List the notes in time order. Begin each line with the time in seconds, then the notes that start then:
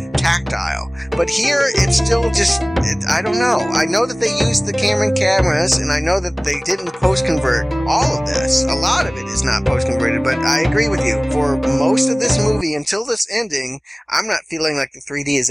Already playing: C2 C4
0.13 C2, darbuka dum, frame drum
0.46 darbuka tek, frame drum
1.12 A4, darbuka tek, frame drum
1.44 G4
1.60 A4
1.74 C2 G4, frame drum, darbuka dum
1.79 C2
1.87 F4
1.99 E4
2.11 F4
2.23 E4
2.35 F4
2.44 darbuka ka
2.48 G4
2.60 E4, darbuka ka
2.76 G2, darbuka dum, frame drum
3.09 darbuka tek, frame drum
3.26 F4
3.59 E4
3.75 darbuka tek, frame drum
4.26 D4
4.40 G2, frame drum, darbuka dum
4.74 C4
4.81 B3
4.88 C4
5.07 darbuka ka
5.39 C2, frame drum, darbuka dum
5.56 darbuka ka
5.72 darbuka tek, frame drum
5.89 darbuka ka
6.37 darbuka tek, frame drum
6.46 darbuka ka
6.54 darbuka tek
6.62 darbuka ka
6.70 darbuka tek
6.78 darbuka ka
6.87 darbuka tek
6.94 darbuka ka
7.02 C2 C3 C4, darbuka dum, frame drum
7.36 D3 D4
7.68 E3 E4
8.00 C2 D3 D4, darbuka dum, frame drum
8.34 C3 C4, darbuka tek, frame drum
8.68 E3 E4
9.00 G2 G3, darbuka tek, frame drum
9.34 C2
9.50 darbuka ka
9.65 E2 C3 C4, darbuka dum, frame drum
10.00 D4
10.31 E3 E4
10.63 C2 D3 D4, frame drum, darbuka dum
10.95 C3 C4, darbuka tek, frame drum
11.23 C4
11.31 D4
11.62 C3 C4, darbuka tek, frame drum
12.12 darbuka ka
12.23 E4
12.29 C2 D3 D4, darbuka dum, frame drum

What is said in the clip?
tactile. But here, it's still just it, I don't know. I know that they used the Cameron cameras, and I know that they didn't post convert all of this. A lot of it is not post converted, but I agree with you. For most of this movie, until this ending, I'm not feeling like the 3D is